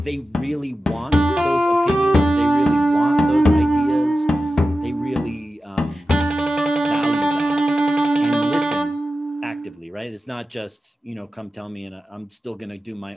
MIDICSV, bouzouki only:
0, 0, Header, 1, 2, 480
1, 0, Start_track
1, 0, Tempo, 517241
1, 1038, Time_signature, 9, 3, 24, 8
1, 2967, Tempo, 558659
1, 4407, Tempo, 612245
1, 5367, Tempo, 641026
1, 8929, End_track
2, 0, Start_track
2, 0, Title_t, "Bouzouki"
2, 0, Program_c, 0, 25
2, 1042, Note_on_c, 0, 62, 75
2, 1270, Note_on_c, 0, 65, 65
2, 1285, Note_off_c, 0, 62, 0
2, 1741, Note_off_c, 0, 65, 0
2, 1745, Note_on_c, 0, 67, 73
2, 1995, Note_off_c, 0, 67, 0
2, 1999, Note_on_c, 0, 62, 54
2, 4848, Note_off_c, 0, 62, 0
2, 5374, Note_on_c, 0, 62, 87
2, 5436, Note_off_c, 0, 62, 0
2, 5446, Note_on_c, 0, 62, 62
2, 5507, Note_off_c, 0, 62, 0
2, 5522, Note_on_c, 0, 62, 57
2, 5573, Note_off_c, 0, 62, 0
2, 5582, Note_on_c, 0, 62, 48
2, 5633, Note_off_c, 0, 62, 0
2, 5642, Note_on_c, 0, 62, 50
2, 5710, Note_off_c, 0, 62, 0
2, 5724, Note_on_c, 0, 62, 52
2, 5778, Note_off_c, 0, 62, 0
2, 5787, Note_on_c, 0, 62, 62
2, 5853, Note_off_c, 0, 62, 0
2, 5861, Note_on_c, 0, 62, 56
2, 5921, Note_off_c, 0, 62, 0
2, 5930, Note_on_c, 0, 62, 62
2, 5991, Note_off_c, 0, 62, 0
2, 6000, Note_on_c, 0, 62, 52
2, 6058, Note_off_c, 0, 62, 0
2, 6067, Note_on_c, 0, 62, 65
2, 6133, Note_off_c, 0, 62, 0
2, 6142, Note_on_c, 0, 62, 50
2, 6197, Note_off_c, 0, 62, 0
2, 6206, Note_on_c, 0, 62, 57
2, 6264, Note_off_c, 0, 62, 0
2, 6273, Note_on_c, 0, 62, 47
2, 6330, Note_off_c, 0, 62, 0
2, 6339, Note_on_c, 0, 62, 55
2, 6409, Note_off_c, 0, 62, 0
2, 6417, Note_on_c, 0, 62, 43
2, 6466, Note_off_c, 0, 62, 0
2, 6475, Note_on_c, 0, 62, 60
2, 6543, Note_off_c, 0, 62, 0
2, 6552, Note_on_c, 0, 62, 51
2, 6616, Note_off_c, 0, 62, 0
2, 6625, Note_on_c, 0, 62, 57
2, 6691, Note_off_c, 0, 62, 0
2, 6700, Note_on_c, 0, 62, 47
2, 6761, Note_off_c, 0, 62, 0
2, 6770, Note_on_c, 0, 62, 60
2, 6817, Note_off_c, 0, 62, 0
2, 6826, Note_on_c, 0, 62, 48
2, 6898, Note_off_c, 0, 62, 0
2, 6908, Note_on_c, 0, 62, 57
2, 6961, Note_off_c, 0, 62, 0
2, 6970, Note_on_c, 0, 62, 50
2, 7027, Note_off_c, 0, 62, 0
2, 7036, Note_on_c, 0, 62, 61
2, 7100, Note_off_c, 0, 62, 0
2, 7109, Note_on_c, 0, 62, 55
2, 7180, Note_off_c, 0, 62, 0
2, 7188, Note_on_c, 0, 62, 66
2, 7244, Note_off_c, 0, 62, 0
2, 7253, Note_on_c, 0, 62, 53
2, 7318, Note_off_c, 0, 62, 0
2, 7327, Note_on_c, 0, 62, 59
2, 7395, Note_off_c, 0, 62, 0
2, 8929, End_track
0, 0, End_of_file